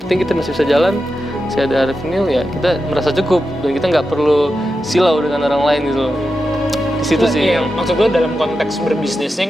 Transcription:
Already playing: B2 F#3 B3 C#4 D#4 F#4 B4 D#5 F#5 B5
0.12 E1 E2 G#3 B3 B4 E5 G#5 B5
0.34 F#3 F#4
0.53 A3 F#4 B4 F#5
0.73 F#4 B4
0.92 B3 E4 F#4 E5
1.13 F#4 F#5
1.32 G#3 C#4 G#4 B4 G#5 B5
1.53 F#4 F#5
1.71 F#3 F#4 B4 F#5
1.93 F#3 F#4
2.12 B2 F#3
2.32 F#3 F#4
2.49 E2 D#3 D#4 D#5 F#5 G#5
2.71 B2 F#3
2.89 F#4
3.09 F#3 B4
3.28 E3 E4 F#4 E5
3.48 F#4 F#5
3.66 F#1 F#3 F#4 B4 F#5 B5
3.87 F#4 F#5
4.07 F#4 B4
4.26 F#3 F#4
4.45 B2 F#3 A3 A4 A5
4.65 F#3 F#4
4.84 G#1 G#2 B3 B4 D#5 G#5 B5
5.06 D#4
5.24 C#4 D#4 G#4
5.43 D#4 B4
5.63 C#4 D#4
5.83 D#4 D#5
6.02 C#4 G#4 C#5 B5 C#6
6.22 D#4 D#5
6.42 B4
6.61 D#4
6.80 G#3
7.00 D#3 D#4
7.20 G#2 B3 B4 B5
7.42 G#3
7.60 G#3 D#4 G#4
7.80 D#4 B4
8.01 B3 C#4
8.18 D#4 D#5
8.38 G#3 D#4 G#4 G#5 B5
8.59 D#4 D#5
8.80 C#4 B4
9.01 D#4

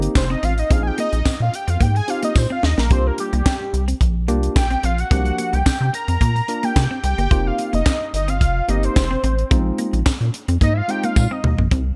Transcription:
Already playing: A#3 C4 D#4 G4
0.02 closed hi-hat
0.15 F1 C5, muted clean electric guitar stroke, kick, snare, clap, tambourine
0.30 C4 D#5
0.43 A1 C4 F5, closed hi-hat
0.58 D#5, closed hi-hat
0.70 A#1 C4 D#4 F4 G#4 F5, kick, closed hi-hat
0.83 G#5
0.87 G5
0.98 A#3 D#5, closed hi-hat
1.13 A#1, muted clean electric guitar stroke, closed hi-hat
1.25 A#2 C4, kick, snare, clap, tambourine
1.40 A#2 F5
1.53 G5, muted clean electric guitar stroke, closed hi-hat
1.68 F2 C4 F5, closed hi-hat
1.80 G#2 A#3 G5, kick, closed hi-hat
1.95 G#5, muted clean electric guitar stroke, closed hi-hat
2.08 C4 D#4 F4 G4 F5, closed hi-hat
2.23 A#3 D#5, closed hi-hat
2.35 A#2 C5, kick, snare, tambourine
2.50 C4 F5
2.63 D#2 D#5, muted clean electric guitar stroke, snare
2.78 A#1 A#3 A#4, snare
2.90 C2 A#3 C4 D4 F4 G4 C5, kick, closed hi-hat
3.07 A#4
3.18 G4, muted clean electric guitar stroke, closed hi-hat
3.33 C2 A#3 G4, closed hi-hat
3.46 C4, kick, snare, clap, tambourine
3.60 muted clean electric guitar stroke
3.73 C2, closed hi-hat
3.88 C4, closed hi-hat
4.01 A#1, kick, closed hi-hat
4.28 C2 A#3 D4 F4 G4, closed hi-hat
4.43 closed hi-hat
4.56 A#1 G5, muted clean electric guitar stroke, kick, snare, clap, tambourine
4.70 C4, closed hi-hat
4.83 A#1 C4 F5, closed hi-hat
4.98 F#5, closed hi-hat
5.11 C2 F3 A#3 C4 D4 G4, kick, closed hi-hat
5.25 closed hi-hat
5.38 A#3, closed hi-hat
5.53 C2 G5, muted clean electric guitar stroke, closed hi-hat
5.66 C3 C4, kick, snare, clap, tambourine
5.81 C3
5.93 A#5, muted clean electric guitar stroke, closed hi-hat
6.08 F2 C4, closed hi-hat
6.21 A#2 A#3, kick, closed hi-hat
6.36 muted clean electric guitar stroke, closed hi-hat
6.48 A#3 D4 F4 A#4, closed hi-hat
6.63 A#3 G5, closed hi-hat
6.76 C3, kick, snare, clap, tambourine
6.91 C4
7.03 C2 G5, muted clean electric guitar stroke, closed hi-hat
7.18 G1 A#3, closed hi-hat
7.31 F1 A#3 C4 D#4 F4 G4, kick, closed hi-hat
7.47 F5
7.58 muted clean electric guitar stroke, closed hi-hat
7.73 F1 A#3 D#5, closed hi-hat
7.86 C4, kick, snare, clap, tambourine
8.01 muted clean electric guitar stroke
8.14 G1 D#5, closed hi-hat
8.28 C4 F5, closed hi-hat
8.41 F1, kick, closed hi-hat
8.68 G1 A#3 C4 D#4 G4 D#5, closed hi-hat
8.83 C5, closed hi-hat
8.96 F1, muted clean electric guitar stroke, kick, snare, clap, tambourine
9.11 C4
9.24 A1 C4, closed hi-hat
9.39 closed hi-hat
9.51 A#1 G#3 C4 D#4 F4, kick, closed hi-hat
9.78 A#3, closed hi-hat
9.93 A#1, muted clean electric guitar stroke, closed hi-hat
10.06 A#2 C4, kick, snare, clap, tambourine
10.21 A#2, closed hi-hat
10.34 muted clean electric guitar stroke, closed hi-hat
10.48 F2 C4, closed hi-hat
10.61 G#2 A#3 D#5, kick, closed hi-hat
10.74 E5 F5, muted clean electric guitar stroke
10.88 G#3 C4 D#4 F4 G5, closed hi-hat
11.03 A#3 F5, closed hi-hat
11.16 A#2, kick, high tom, tambourine
11.31 C4 D#5
11.44 D#2, muted clean electric guitar stroke, mid tom
11.58 A#1 A#3, floor tom
11.71 C2 C4, kick, closed hi-hat

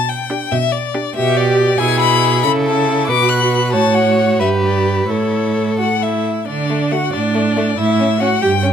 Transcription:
Already playing: B2 A5
0.09 G5
0.30 D4 G4
0.51 B2 E5
0.72 D5
0.95 D4 G4
1.16 B2 G4 E5
1.36 D5
1.78 B2 E4 G#4 G#5
2.00 B5
2.43 C#3 E4 A4 B5
2.64 A5
3.07 B2 F#4 B4 D6
3.29 F#6
3.73 A2 F#4 C#5 A5
3.95 F#5
4.40 G2 G4 B4 E5
4.63 D5
5.09 A2 E4 A4 C#5
5.78 F#4 F#5
6.01 E4 E5
6.47 D3 D4 D5
6.70 A3
6.91 A3 F#4 F#5
7.13 A2 D4 D5
7.35 A3
7.57 A3
7.78 A2 E4 E5
8.00 C#4
8.20 C#4 F#4 F#5
8.42 G2 G4 G5
8.63 C#4

